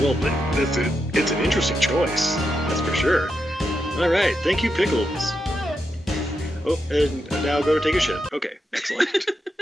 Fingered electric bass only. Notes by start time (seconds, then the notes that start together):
Already playing: D#1
0.23 D#1
0.53 C#2
0.82 D#1
1.13 G#1
1.45 C#2
2.06 G#1
2.37 D#1
2.99 D#1
3.29 D#1
3.60 D#1
3.91 D#1
4.22 D#1
4.53 D#1
4.84 D#1
5.14 A#1
5.46 D#1
5.76 D#1
6.07 D#1
6.38 D#1
6.68 D#1
7.30 D#1
7.61 G1
7.93 G#1
8.24 G#1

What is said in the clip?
Well, that's it. It's an interesting choice, that's for sure. All right, thank you, Pickles. Oh, and now go to take a shit. Okay, excellent.